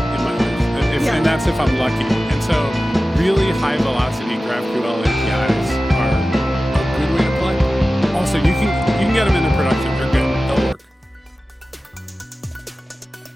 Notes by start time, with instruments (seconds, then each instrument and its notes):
Already playing: fingered electric bass A#1, overdriven electric guitar A#2 F3 A#3 D4 F4 A#4, clean electric guitar E5
0.17 overdriven electric guitar A#2 F3 A#3 D4 F4 A#4, snare, closed hi-hat
0.38 fingered electric bass A#1, overdriven electric guitar A#2 F3 A#3 D4 F4 A#4, clean electric guitar D5, snare, closed hi-hat
0.59 fingered electric bass A#1, overdriven electric guitar A#2 F3 A#3 D4 F4 A#4, kick, closed hi-hat
0.81 fingered electric bass A#1, overdriven electric guitar A#2 F3 A#3 D4 F4 A#4, clean electric guitar D5, kick, closed hi-hat
1.01 fingered electric bass A#1, overdriven electric guitar A#2 F3 A#3 D4 F4 A#4, closed hi-hat
1.18 clean electric guitar A4
1.23 fingered electric bass A#1, overdriven electric guitar A#2 F3 A#3 D4 F4 A#4, clean electric guitar A#4, snare, closed hi-hat
1.45 fingered electric bass G#1, overdriven electric guitar A#2 F3 A#3 D4 F4 A#4, kick, closed hi-hat
1.66 fingered electric bass A1, overdriven electric guitar A2 A3 B3 E4 A4 B4, clean electric guitar D5, kick, closed hi-hat
1.87 fingered electric bass A1, overdriven electric guitar A2 A3 B3 E4 A4 B4, snare, closed hi-hat
2.00 snare
2.08 fingered electric bass A1, overdriven electric guitar A2 A3 B3 E4 A4 B4, clean electric guitar B4, snare, closed hi-hat
2.29 fingered electric bass A1, overdriven electric guitar A2 A3 B3 E4 A4 B4, kick, closed hi-hat
2.51 fingered electric bass A1, overdriven electric guitar A2 A3 B3 E4 A4 B4, clean electric guitar B4, kick, closed hi-hat
2.72 fingered electric bass A1, overdriven electric guitar A2 A3 B3 E4 A4 B4, closed hi-hat
2.76 clean electric guitar B4
2.92 fingered electric bass E2, overdriven electric guitar A2 A3 B3 E4 A4 B4, snare, closed hi-hat
3.14 overdriven electric guitar A2 A3 B3 E4 A4 B4, kick, closed hi-hat
3.35 fingered electric bass A1, overdriven electric guitar A2 A3 B3 E4 A4 B4, clean electric guitar B4, kick, closed hi-hat
3.57 overdriven electric guitar A2 A3 B3 E4 A4 B4, snare, closed hi-hat
3.77 fingered electric bass A1, overdriven electric guitar A2 A3 B3 E4 A4 B4, snare, closed hi-hat
3.98 fingered electric bass A1, overdriven electric guitar A2 A3 B3 E4 A4 B4, kick, closed hi-hat
4.20 overdriven electric guitar A2 A3 B3 E4 A4 B4
4.41 overdriven electric guitar A2 A3 B3 E4 A4 B4
4.62 overdriven electric guitar A2 A3 B3 E4 A4 B4
4.83 overdriven electric guitar A2 A3 B3 E4 A4 B4
5.05 fingered electric bass C2, overdriven electric guitar C3 G3 C4 E4 G4 C5, string machine C5 G5 E6, clean electric guitar G5, kick, crash
5.26 overdriven electric guitar C3 G3 C4 E4 G4 C5, clean electric guitar F5
5.47 fingered electric bass A1, overdriven electric guitar C3 G3 C4 E4 G4 C5, snare, crash
5.69 fingered electric bass C2, overdriven electric guitar C3 G3 C4 E4 G4 C5, clean electric guitar E5
5.90 fingered electric bass C2, overdriven electric guitar C3 G3 C4 E4 G4 C5, clean electric guitar G5, kick, crash
6.11 fingered electric bass F2, overdriven electric guitar C3 G3 C4 E4 G4 C5, kick
6.32 fingered electric bass C2, overdriven electric guitar C3 G3 C4 E4 G4 C5, clean electric guitar E5, snare, crash
6.53 overdriven electric guitar C3 G3 C4 E4 G4 C5
6.74 fingered electric bass C2, overdriven electric guitar C3 G3 C4 E4 G4 C5, clean electric guitar D5, kick, crash
6.96 fingered electric bass C2, overdriven electric guitar C3 G3 C4 E4 G4 C5
7.16 fingered electric bass C2, overdriven electric guitar C3 G3 C4 E4 G4 C5, clean electric guitar C5, snare, crash
7.38 fingered electric bass C2, overdriven electric guitar C3 G3 C4 E4 G4 C5, clean electric guitar C5
7.58 fingered electric bass C2, overdriven electric guitar C3 G3 C4 E4 G4 C5, kick, crash
7.80 fingered electric bass G2, overdriven electric guitar C3 G3 C4 E4 G4 C5, kick
8.01 fingered electric bass G1, overdriven electric guitar G3 D4 G4 D5, string machine D5 D6, snare, crash
8.22 fingered electric bass B1, overdriven electric guitar G3 D4 G4 D5
8.43 fingered electric bass C2, overdriven electric guitar C3 G3 C4 E4 G4 C5, string machine C5 E6, clean electric guitar G5, kick, crash
8.64 overdriven electric guitar C3 G3 C4 E4 G4 C5, clean electric guitar F5
8.85 fingered electric bass A1, overdriven electric guitar C3 G3 C4 E4 G4 C5, snare, crash
9.07 fingered electric bass C2, overdriven electric guitar C3 G3 C4 E4 G4 C5, clean electric guitar E5
9.27 fingered electric bass C2, overdriven electric guitar C3 G3 C4 E4 G4 C5, kick, crash
9.31 clean electric guitar G5
9.49 fingered electric bass F2, overdriven electric guitar C3 G3 C4 E4 G4 C5, kick
9.70 fingered electric bass C2, overdriven electric guitar C3 G3 C4 E4 G4 C5, clean electric guitar E5, snare, crash
9.90 overdriven electric guitar C3 G3 C4 E4 G4 C5
10.12 fingered electric bass C2, overdriven electric guitar C3 G3 C4 E4 G4 C5, clean electric guitar D5, kick, crash
10.34 fingered electric bass C2, overdriven electric guitar C3 G3 C4 E4 G4 C5
10.55 fingered electric bass C2, overdriven electric guitar C3 G3 C4 E4 G4 C5, clean electric guitar C5, snare, crash